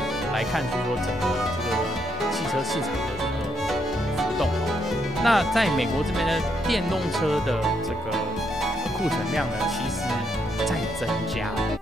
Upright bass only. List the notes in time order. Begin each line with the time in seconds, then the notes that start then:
Already playing: D2
0.23 C#2
0.47 B1
0.97 F#1
1.46 E2
1.96 E2
2.45 A1
2.94 B1
3.18 C#2
3.43 D2
3.93 C#2
4.18 D2
4.43 E2
4.91 C#2
5.16 B1
5.41 A1
5.90 E1
6.39 E1
6.89 B1
7.38 A1
7.88 E2
8.37 E1
8.86 B1
9.35 E1
9.85 B1
10.34 A1
10.83 E2
11.32 A1
11.57 A1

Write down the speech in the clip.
来看是说整个这个汽车市场的这个浮动哦。那在美国这边的电动车的这个呃库存量呢，其实在增加。